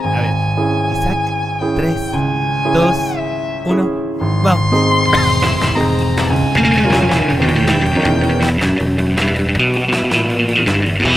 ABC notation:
X:1
M:4/4
L:1/8
Q:1/4=58
K:Dblyd
V:1 name="Violin"
a3 g a2 _f z | c'3 b a2 g2 |]
V:2 name="Grand piano"
A,,, [D_FA]2 [DFA] D,, [DFA]2 [DFA] | A,,, [CEA]2 [CEA] D,, [DFB] E,, [DEB] |]